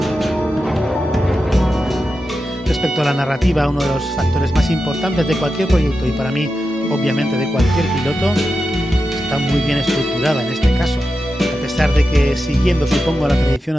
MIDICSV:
0, 0, Header, 1, 7, 480
1, 0, Start_track
1, 0, Tempo, 759494
1, 959, Time_signature, 4, 2, 24, 8
1, 8570, End_track
2, 0, Start_track
2, 0, Title_t, "String section"
2, 0, Program_c, 0, 48
2, 0, Note_on_c, 0, 69, 64
2, 0, Note_on_c, 0, 76, 55
2, 0, Note_on_c, 0, 86, 68
2, 937, Note_off_c, 0, 86, 0
2, 939, Note_off_c, 0, 76, 0
2, 940, Note_off_c, 0, 69, 0
2, 964, Note_on_c, 0, 69, 67
2, 965, Note_on_c, 0, 74, 58
2, 967, Note_on_c, 0, 83, 74
2, 2864, Note_off_c, 0, 83, 0
2, 2882, Note_on_c, 0, 86, 84
2, 2883, Note_on_c, 0, 78, 69
2, 3817, Note_off_c, 0, 74, 0
2, 3831, Note_off_c, 0, 86, 0
2, 3832, Note_off_c, 0, 78, 0
2, 3846, Note_on_c, 0, 73, 71
2, 3847, Note_on_c, 0, 76, 66
2, 3851, Note_on_c, 0, 85, 83
2, 4776, Note_off_c, 0, 69, 0
2, 4790, Note_off_c, 0, 76, 0
2, 4792, Note_off_c, 0, 85, 0
2, 4793, Note_off_c, 0, 73, 0
2, 4797, Note_on_c, 0, 69, 74
2, 4797, Note_on_c, 0, 76, 71
2, 4799, Note_on_c, 0, 78, 69
2, 4800, Note_on_c, 0, 85, 79
2, 6699, Note_off_c, 0, 69, 0
2, 6699, Note_off_c, 0, 76, 0
2, 6700, Note_off_c, 0, 78, 0
2, 6701, Note_off_c, 0, 85, 0
2, 6715, Note_on_c, 0, 74, 71
2, 6719, Note_on_c, 0, 86, 88
2, 6723, Note_on_c, 0, 71, 84
2, 8570, Note_off_c, 0, 71, 0
2, 8570, Note_off_c, 0, 74, 0
2, 8570, Note_off_c, 0, 86, 0
2, 8570, End_track
3, 0, Start_track
3, 0, Title_t, "Violin"
3, 0, Program_c, 1, 40
3, 0, Note_on_c, 1, 81, 85
3, 699, Note_off_c, 1, 81, 0
3, 966, Note_on_c, 1, 74, 65
3, 1007, Note_on_c, 1, 76, 62
3, 1016, Note_off_c, 1, 74, 0
3, 1053, Note_on_c, 1, 74, 74
3, 1062, Note_off_c, 1, 76, 0
3, 1442, Note_off_c, 1, 74, 0
3, 1449, Note_on_c, 1, 76, 84
3, 1668, Note_off_c, 1, 76, 0
3, 1681, Note_on_c, 1, 78, 103
3, 2135, Note_off_c, 1, 78, 0
3, 2410, Note_on_c, 1, 81, 96
3, 2889, Note_on_c, 1, 78, 92
3, 2898, Note_off_c, 1, 81, 0
3, 3248, Note_on_c, 1, 76, 88
3, 3257, Note_off_c, 1, 78, 0
3, 3611, Note_on_c, 1, 74, 83
3, 3620, Note_off_c, 1, 76, 0
3, 3725, Note_off_c, 1, 74, 0
3, 3731, Note_on_c, 1, 73, 80
3, 4300, Note_off_c, 1, 73, 0
3, 4319, Note_on_c, 1, 76, 88
3, 4559, Note_on_c, 1, 79, 89
3, 4568, Note_off_c, 1, 76, 0
3, 4787, Note_off_c, 1, 79, 0
3, 4791, Note_on_c, 1, 81, 108
3, 5038, Note_on_c, 1, 78, 110
3, 5047, Note_off_c, 1, 81, 0
3, 5628, Note_off_c, 1, 78, 0
3, 5631, Note_on_c, 1, 78, 102
3, 5985, Note_on_c, 1, 76, 112
3, 5995, Note_off_c, 1, 78, 0
3, 6708, Note_on_c, 1, 78, 101
3, 6718, Note_off_c, 1, 76, 0
3, 6947, Note_off_c, 1, 78, 0
3, 6951, Note_on_c, 1, 76, 94
3, 7200, Note_on_c, 1, 74, 80
3, 7209, Note_off_c, 1, 76, 0
3, 7920, Note_off_c, 1, 74, 0
3, 8161, Note_on_c, 1, 76, 105
3, 8269, Note_off_c, 1, 76, 0
3, 8397, Note_on_c, 1, 78, 94
3, 8570, Note_off_c, 1, 78, 0
3, 8570, End_track
4, 0, Start_track
4, 0, Title_t, "Grand piano"
4, 0, Program_c, 2, 0
4, 0, Control_c, 2, 64, 127
4, 0, Note_on_c, 2, 54, 58
4, 0, Note_on_c, 2, 62, 45
4, 0, Note_on_c, 2, 66, 42
4, 0, Note_on_c, 2, 69, 52
4, 210, Note_off_c, 2, 62, 0
4, 235, Note_off_c, 2, 69, 0
4, 245, Note_on_c, 2, 69, 48
4, 469, Note_off_c, 2, 66, 0
4, 478, Note_on_c, 2, 66, 49
4, 479, Note_on_c, 2, 74, 64
4, 591, Note_off_c, 2, 74, 0
4, 601, Note_on_c, 2, 81, 61
4, 711, Note_off_c, 2, 69, 0
4, 720, Note_on_c, 2, 69, 52
4, 932, Note_off_c, 2, 54, 0
4, 935, Note_off_c, 2, 81, 0
4, 944, Note_off_c, 2, 66, 0
4, 953, Note_off_c, 2, 69, 0
4, 957, Note_on_c, 2, 59, 59
4, 967, Control_c, 2, 64, 0
4, 1081, Control_c, 2, 64, 127
4, 1202, Note_on_c, 2, 66, 43
4, 1434, Note_off_c, 2, 59, 0
4, 1443, Note_on_c, 2, 59, 46
4, 1671, Note_off_c, 2, 66, 0
4, 1680, Note_on_c, 2, 66, 51
4, 1915, Note_off_c, 2, 59, 0
4, 1925, Note_on_c, 2, 59, 49
4, 2149, Note_off_c, 2, 66, 0
4, 2159, Note_on_c, 2, 66, 51
4, 2385, Note_off_c, 2, 59, 0
4, 2395, Note_on_c, 2, 59, 50
4, 2632, Note_off_c, 2, 66, 0
4, 2642, Note_on_c, 2, 66, 48
4, 2863, Note_off_c, 2, 59, 0
4, 2874, Note_off_c, 2, 66, 0
4, 2882, Note_on_c, 2, 57, 56
4, 2886, Control_c, 2, 64, 0
4, 2991, Control_c, 2, 64, 127
4, 3122, Note_on_c, 2, 66, 51
4, 3350, Note_off_c, 2, 57, 0
4, 3359, Note_on_c, 2, 57, 51
4, 3584, Note_off_c, 2, 66, 0
4, 3594, Note_on_c, 2, 66, 54
4, 3823, Note_off_c, 2, 57, 0
4, 3829, Note_off_c, 2, 66, 0
4, 3833, Note_on_c, 2, 57, 58
4, 3847, Control_c, 2, 64, 0
4, 3949, Control_c, 2, 64, 127
4, 4078, Note_on_c, 2, 64, 51
4, 4306, Note_off_c, 2, 57, 0
4, 4316, Note_on_c, 2, 57, 54
4, 4546, Note_off_c, 2, 64, 0
4, 4556, Note_on_c, 2, 64, 58
4, 4783, Note_off_c, 2, 57, 0
4, 4790, Note_off_c, 2, 64, 0
4, 4791, Note_on_c, 2, 54, 64
4, 4808, Control_c, 2, 64, 0
4, 4918, Control_c, 2, 64, 127
4, 5276, Note_on_c, 2, 64, 45
4, 5276, Note_on_c, 2, 66, 42
4, 5281, Note_on_c, 2, 69, 52
4, 5743, Note_off_c, 2, 64, 0
4, 5743, Note_off_c, 2, 66, 0
4, 5746, Note_off_c, 2, 69, 0
4, 6234, Note_on_c, 2, 64, 49
4, 6238, Note_on_c, 2, 66, 48
4, 6242, Note_on_c, 2, 69, 52
4, 6690, Note_off_c, 2, 54, 0
4, 6702, Note_off_c, 2, 64, 0
4, 6705, Note_off_c, 2, 66, 0
4, 6706, Note_off_c, 2, 69, 0
4, 6724, Note_on_c, 2, 59, 72
4, 6728, Control_c, 2, 64, 0
4, 6831, Control_c, 2, 64, 127
4, 7199, Note_on_c, 2, 66, 50
4, 7200, Note_on_c, 2, 71, 41
4, 7201, Note_on_c, 2, 74, 56
4, 7665, Note_off_c, 2, 66, 0
4, 7665, Note_off_c, 2, 71, 0
4, 7666, Note_off_c, 2, 74, 0
4, 8156, Note_on_c, 2, 66, 56
4, 8160, Note_on_c, 2, 71, 45
4, 8162, Note_on_c, 2, 74, 60
4, 8570, Note_off_c, 2, 59, 0
4, 8570, Note_off_c, 2, 66, 0
4, 8570, Note_off_c, 2, 71, 0
4, 8570, Note_off_c, 2, 74, 0
4, 8570, End_track
5, 0, Start_track
5, 0, Title_t, "Steel-string acoustic guitar"
5, 0, Program_c, 3, 25
5, 0, Note_on_c, 3, 54, 67
5, 0, Note_on_c, 3, 57, 45
5, 0, Note_on_c, 3, 62, 50
5, 0, Note_on_c, 3, 64, 55
5, 117, Note_off_c, 3, 62, 0
5, 119, Note_on_c, 3, 62, 51
5, 227, Note_off_c, 3, 64, 0
5, 235, Note_on_c, 3, 64, 50
5, 352, Note_off_c, 3, 62, 0
5, 354, Note_on_c, 3, 62, 51
5, 472, Note_off_c, 3, 57, 0
5, 475, Note_on_c, 3, 57, 55
5, 591, Note_off_c, 3, 64, 0
5, 599, Note_on_c, 3, 64, 53
5, 711, Note_off_c, 3, 62, 0
5, 714, Note_on_c, 3, 62, 56
5, 836, Note_off_c, 3, 57, 0
5, 839, Note_on_c, 3, 57, 50
5, 956, Note_on_c, 3, 47, 75
5, 1007, Note_off_c, 3, 64, 0
5, 1075, Note_off_c, 3, 62, 0
5, 1077, Note_on_c, 3, 62, 53
5, 1197, Note_on_c, 3, 66, 60
5, 1316, Note_off_c, 3, 62, 0
5, 1319, Note_on_c, 3, 62, 43
5, 1438, Note_off_c, 3, 54, 0
5, 1441, Note_on_c, 3, 54, 56
5, 1554, Note_off_c, 3, 66, 0
5, 1557, Note_on_c, 3, 66, 65
5, 1676, Note_off_c, 3, 62, 0
5, 1679, Note_on_c, 3, 62, 50
5, 1798, Note_off_c, 3, 57, 0
5, 1801, Note_on_c, 3, 57, 47
5, 1915, Note_off_c, 3, 47, 0
5, 1922, Note_on_c, 3, 47, 65
5, 2042, Note_off_c, 3, 62, 0
5, 2044, Note_on_c, 3, 62, 55
5, 2164, Note_off_c, 3, 66, 0
5, 2166, Note_on_c, 3, 66, 58
5, 2278, Note_off_c, 3, 62, 0
5, 2280, Note_on_c, 3, 62, 50
5, 2396, Note_off_c, 3, 54, 0
5, 2399, Note_on_c, 3, 54, 62
5, 2517, Note_off_c, 3, 66, 0
5, 2520, Note_on_c, 3, 66, 57
5, 2630, Note_off_c, 3, 62, 0
5, 2637, Note_on_c, 3, 62, 56
5, 2755, Note_off_c, 3, 57, 0
5, 2757, Note_on_c, 3, 57, 52
5, 2875, Note_off_c, 3, 47, 0
5, 2878, Note_on_c, 3, 45, 71
5, 2926, Note_off_c, 3, 62, 0
5, 2927, Note_off_c, 3, 54, 0
5, 2928, Note_off_c, 3, 66, 0
5, 2995, Note_on_c, 3, 62, 50
5, 3116, Note_on_c, 3, 66, 70
5, 3229, Note_off_c, 3, 62, 0
5, 3237, Note_on_c, 3, 62, 52
5, 3357, Note_on_c, 3, 50, 59
5, 3471, Note_off_c, 3, 66, 0
5, 3479, Note_on_c, 3, 66, 58
5, 3589, Note_off_c, 3, 62, 0
5, 3597, Note_on_c, 3, 62, 49
5, 3711, Note_off_c, 3, 57, 0
5, 3714, Note_on_c, 3, 57, 53
5, 3826, Note_off_c, 3, 45, 0
5, 3834, Note_on_c, 3, 45, 71
5, 3886, Note_off_c, 3, 50, 0
5, 3886, Note_off_c, 3, 62, 0
5, 3887, Note_off_c, 3, 66, 0
5, 3957, Note_on_c, 3, 61, 57
5, 4077, Note_on_c, 3, 64, 60
5, 4196, Note_off_c, 3, 61, 0
5, 4199, Note_on_c, 3, 61, 59
5, 4317, Note_on_c, 3, 52, 64
5, 4430, Note_off_c, 3, 64, 0
5, 4433, Note_on_c, 3, 64, 57
5, 4550, Note_off_c, 3, 61, 0
5, 4553, Note_on_c, 3, 61, 57
5, 4672, Note_off_c, 3, 57, 0
5, 4675, Note_on_c, 3, 57, 57
5, 4792, Note_on_c, 3, 42, 82
5, 4845, Note_off_c, 3, 45, 0
5, 4914, Note_off_c, 3, 57, 0
5, 4916, Note_on_c, 3, 57, 55
5, 5032, Note_off_c, 3, 61, 0
5, 5034, Note_on_c, 3, 61, 63
5, 5158, Note_off_c, 3, 64, 0
5, 5160, Note_on_c, 3, 66, 59
5, 5179, Note_off_c, 3, 52, 0
5, 5273, Note_off_c, 3, 57, 0
5, 5280, Note_on_c, 3, 57, 50
5, 5398, Note_off_c, 3, 66, 0
5, 5400, Note_on_c, 3, 66, 68
5, 5515, Note_off_c, 3, 57, 0
5, 5523, Note_on_c, 3, 57, 57
5, 5632, Note_off_c, 3, 61, 0
5, 5639, Note_on_c, 3, 61, 53
5, 5751, Note_off_c, 3, 42, 0
5, 5759, Note_on_c, 3, 42, 78
5, 5872, Note_off_c, 3, 57, 0
5, 5880, Note_on_c, 3, 57, 59
5, 5988, Note_off_c, 3, 61, 0
5, 5996, Note_on_c, 3, 61, 58
5, 6115, Note_off_c, 3, 66, 0
5, 6117, Note_on_c, 3, 66, 68
5, 6227, Note_off_c, 3, 57, 0
5, 6235, Note_on_c, 3, 57, 58
5, 6354, Note_off_c, 3, 66, 0
5, 6357, Note_on_c, 3, 66, 62
5, 6469, Note_off_c, 3, 57, 0
5, 6477, Note_on_c, 3, 57, 63
5, 6592, Note_off_c, 3, 61, 0
5, 6600, Note_on_c, 3, 61, 61
5, 6719, Note_off_c, 3, 42, 0
5, 6721, Note_on_c, 3, 47, 85
5, 6766, Note_off_c, 3, 57, 0
5, 6768, Note_off_c, 3, 61, 0
5, 6842, Note_on_c, 3, 59, 59
5, 6961, Note_on_c, 3, 62, 63
5, 7078, Note_off_c, 3, 66, 0
5, 7081, Note_on_c, 3, 66, 59
5, 7197, Note_off_c, 3, 59, 0
5, 7199, Note_on_c, 3, 59, 52
5, 7323, Note_off_c, 3, 66, 0
5, 7325, Note_on_c, 3, 66, 70
5, 7439, Note_off_c, 3, 59, 0
5, 7441, Note_on_c, 3, 59, 57
5, 7553, Note_off_c, 3, 62, 0
5, 7561, Note_on_c, 3, 62, 54
5, 7668, Note_off_c, 3, 47, 0
5, 7676, Note_on_c, 3, 47, 74
5, 7799, Note_off_c, 3, 59, 0
5, 7801, Note_on_c, 3, 59, 60
5, 7912, Note_off_c, 3, 62, 0
5, 7919, Note_on_c, 3, 62, 62
5, 8039, Note_off_c, 3, 66, 0
5, 8041, Note_on_c, 3, 66, 68
5, 8157, Note_off_c, 3, 59, 0
5, 8159, Note_on_c, 3, 59, 65
5, 8276, Note_off_c, 3, 66, 0
5, 8278, Note_on_c, 3, 66, 64
5, 8401, Note_off_c, 3, 59, 0
5, 8404, Note_on_c, 3, 59, 58
5, 8514, Note_off_c, 3, 62, 0
5, 8522, Note_on_c, 3, 62, 59
5, 8570, Note_off_c, 3, 47, 0
5, 8570, Note_off_c, 3, 59, 0
5, 8570, Note_off_c, 3, 62, 0
5, 8570, Note_off_c, 3, 66, 0
5, 8570, End_track
6, 0, Start_track
6, 0, Title_t, "Double bass"
6, 0, Program_c, 4, 43
6, 0, Note_on_c, 4, 33, 68
6, 695, Note_off_c, 4, 33, 0
6, 720, Note_on_c, 4, 30, 76
6, 943, Note_off_c, 4, 30, 0
6, 964, Note_on_c, 4, 35, 83
6, 2137, Note_off_c, 4, 35, 0
6, 2161, Note_on_c, 4, 35, 72
6, 2615, Note_off_c, 4, 35, 0
6, 2639, Note_on_c, 4, 28, 72
6, 2862, Note_off_c, 4, 28, 0
6, 2880, Note_on_c, 4, 33, 83
6, 3215, Note_off_c, 4, 33, 0
6, 3235, Note_on_c, 4, 33, 79
6, 3461, Note_off_c, 4, 33, 0
6, 3601, Note_on_c, 4, 35, 80
6, 3824, Note_off_c, 4, 35, 0
6, 4800, Note_on_c, 4, 30, 85
6, 5135, Note_off_c, 4, 30, 0
6, 5158, Note_on_c, 4, 30, 75
6, 5493, Note_off_c, 4, 30, 0
6, 5518, Note_on_c, 4, 33, 85
6, 5974, Note_off_c, 4, 33, 0
6, 6003, Note_on_c, 4, 33, 78
6, 6456, Note_off_c, 4, 33, 0
6, 6721, Note_on_c, 4, 35, 95
6, 7415, Note_off_c, 4, 35, 0
6, 7440, Note_on_c, 4, 35, 84
6, 7895, Note_off_c, 4, 35, 0
6, 7920, Note_on_c, 4, 35, 92
6, 8374, Note_off_c, 4, 35, 0
6, 8400, Note_on_c, 4, 35, 91
6, 8570, Note_off_c, 4, 35, 0
6, 8570, End_track
7, 0, Start_track
7, 0, Title_t, "Drums"
7, 0, Note_on_c, 9, 38, 45
7, 63, Note_off_c, 9, 38, 0
7, 124, Note_on_c, 9, 38, 45
7, 187, Note_off_c, 9, 38, 0
7, 360, Note_on_c, 9, 48, 55
7, 424, Note_off_c, 9, 48, 0
7, 481, Note_on_c, 9, 47, 73
7, 544, Note_off_c, 9, 47, 0
7, 720, Note_on_c, 9, 43, 92
7, 783, Note_off_c, 9, 43, 0
7, 845, Note_on_c, 9, 43, 67
7, 908, Note_off_c, 9, 43, 0
7, 962, Note_on_c, 9, 36, 86
7, 962, Note_on_c, 9, 42, 69
7, 1025, Note_off_c, 9, 42, 0
7, 1026, Note_off_c, 9, 36, 0
7, 1085, Note_on_c, 9, 42, 44
7, 1148, Note_off_c, 9, 42, 0
7, 1201, Note_on_c, 9, 42, 62
7, 1265, Note_off_c, 9, 42, 0
7, 1447, Note_on_c, 9, 42, 64
7, 1451, Note_on_c, 9, 37, 83
7, 1510, Note_off_c, 9, 42, 0
7, 1514, Note_off_c, 9, 37, 0
7, 1681, Note_on_c, 9, 42, 71
7, 1683, Note_on_c, 9, 36, 67
7, 1744, Note_off_c, 9, 42, 0
7, 1747, Note_off_c, 9, 36, 0
7, 1916, Note_on_c, 9, 42, 72
7, 1979, Note_off_c, 9, 42, 0
7, 2156, Note_on_c, 9, 42, 65
7, 2160, Note_on_c, 9, 36, 78
7, 2219, Note_off_c, 9, 42, 0
7, 2224, Note_off_c, 9, 36, 0
7, 2400, Note_on_c, 9, 42, 92
7, 2405, Note_on_c, 9, 37, 93
7, 2463, Note_off_c, 9, 42, 0
7, 2468, Note_off_c, 9, 37, 0
7, 2644, Note_on_c, 9, 42, 72
7, 2707, Note_off_c, 9, 42, 0
7, 2877, Note_on_c, 9, 42, 79
7, 2879, Note_on_c, 9, 36, 93
7, 2940, Note_off_c, 9, 42, 0
7, 2942, Note_off_c, 9, 36, 0
7, 3121, Note_on_c, 9, 42, 59
7, 3184, Note_off_c, 9, 42, 0
7, 3361, Note_on_c, 9, 42, 66
7, 3365, Note_on_c, 9, 37, 83
7, 3424, Note_off_c, 9, 42, 0
7, 3428, Note_off_c, 9, 37, 0
7, 3486, Note_on_c, 9, 37, 34
7, 3549, Note_off_c, 9, 37, 0
7, 3599, Note_on_c, 9, 42, 67
7, 3601, Note_on_c, 9, 36, 73
7, 3662, Note_off_c, 9, 42, 0
7, 3664, Note_off_c, 9, 36, 0
7, 4800, Note_on_c, 9, 36, 104
7, 4802, Note_on_c, 9, 49, 97
7, 4863, Note_off_c, 9, 36, 0
7, 4865, Note_off_c, 9, 49, 0
7, 4924, Note_on_c, 9, 51, 40
7, 4987, Note_off_c, 9, 51, 0
7, 5039, Note_on_c, 9, 51, 55
7, 5102, Note_off_c, 9, 51, 0
7, 5280, Note_on_c, 9, 51, 60
7, 5284, Note_on_c, 9, 38, 100
7, 5344, Note_off_c, 9, 51, 0
7, 5347, Note_off_c, 9, 38, 0
7, 5520, Note_on_c, 9, 51, 65
7, 5583, Note_off_c, 9, 51, 0
7, 5638, Note_on_c, 9, 51, 35
7, 5639, Note_on_c, 9, 36, 81
7, 5702, Note_off_c, 9, 36, 0
7, 5702, Note_off_c, 9, 51, 0
7, 5761, Note_on_c, 9, 51, 72
7, 5825, Note_off_c, 9, 51, 0
7, 5997, Note_on_c, 9, 51, 63
7, 6060, Note_off_c, 9, 51, 0
7, 6239, Note_on_c, 9, 51, 81
7, 6243, Note_on_c, 9, 38, 97
7, 6302, Note_off_c, 9, 51, 0
7, 6307, Note_off_c, 9, 38, 0
7, 6480, Note_on_c, 9, 51, 72
7, 6543, Note_off_c, 9, 51, 0
7, 6719, Note_on_c, 9, 36, 97
7, 6719, Note_on_c, 9, 51, 68
7, 6782, Note_off_c, 9, 36, 0
7, 6783, Note_off_c, 9, 51, 0
7, 6841, Note_on_c, 9, 51, 44
7, 6905, Note_off_c, 9, 51, 0
7, 6960, Note_on_c, 9, 51, 51
7, 7023, Note_off_c, 9, 51, 0
7, 7201, Note_on_c, 9, 51, 60
7, 7205, Note_on_c, 9, 38, 96
7, 7265, Note_off_c, 9, 51, 0
7, 7269, Note_off_c, 9, 38, 0
7, 7443, Note_on_c, 9, 51, 63
7, 7506, Note_off_c, 9, 51, 0
7, 7560, Note_on_c, 9, 36, 77
7, 7623, Note_off_c, 9, 36, 0
7, 7680, Note_on_c, 9, 36, 89
7, 7681, Note_on_c, 9, 51, 74
7, 7743, Note_off_c, 9, 36, 0
7, 7744, Note_off_c, 9, 51, 0
7, 7923, Note_on_c, 9, 51, 60
7, 7986, Note_off_c, 9, 51, 0
7, 8158, Note_on_c, 9, 51, 85
7, 8163, Note_on_c, 9, 38, 106
7, 8222, Note_off_c, 9, 51, 0
7, 8226, Note_off_c, 9, 38, 0
7, 8403, Note_on_c, 9, 51, 69
7, 8466, Note_off_c, 9, 51, 0
7, 8570, End_track
0, 0, End_of_file